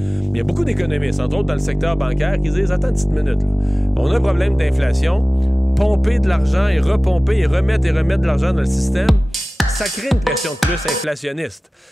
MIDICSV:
0, 0, Header, 1, 3, 480
1, 0, Start_track
1, 0, Tempo, 500000
1, 10599, End_track
2, 0, Start_track
2, 0, Title_t, "Analog synth bass"
2, 0, Program_c, 0, 38
2, 0, Note_on_c, 0, 31, 90
2, 3781, Note_off_c, 0, 31, 0
2, 3801, Note_on_c, 0, 36, 87
2, 8704, Note_off_c, 0, 36, 0
2, 10599, End_track
3, 0, Start_track
3, 0, Title_t, "Drums"
3, 8723, Note_on_c, 9, 36, 119
3, 8819, Note_off_c, 9, 36, 0
3, 8970, Note_on_c, 9, 46, 98
3, 9066, Note_off_c, 9, 46, 0
3, 9215, Note_on_c, 9, 36, 100
3, 9218, Note_on_c, 9, 26, 121
3, 9311, Note_off_c, 9, 36, 0
3, 9314, Note_off_c, 9, 26, 0
3, 9364, Note_on_c, 9, 46, 63
3, 9460, Note_off_c, 9, 46, 0
3, 9463, Note_on_c, 9, 46, 101
3, 9559, Note_off_c, 9, 46, 0
3, 9708, Note_on_c, 9, 36, 111
3, 9804, Note_off_c, 9, 36, 0
3, 9856, Note_on_c, 9, 37, 78
3, 9952, Note_off_c, 9, 37, 0
3, 9955, Note_on_c, 9, 46, 97
3, 10051, Note_off_c, 9, 46, 0
3, 10200, Note_on_c, 9, 36, 108
3, 10203, Note_on_c, 9, 26, 121
3, 10296, Note_off_c, 9, 36, 0
3, 10299, Note_off_c, 9, 26, 0
3, 10447, Note_on_c, 9, 37, 62
3, 10447, Note_on_c, 9, 46, 111
3, 10543, Note_off_c, 9, 37, 0
3, 10543, Note_off_c, 9, 46, 0
3, 10599, End_track
0, 0, End_of_file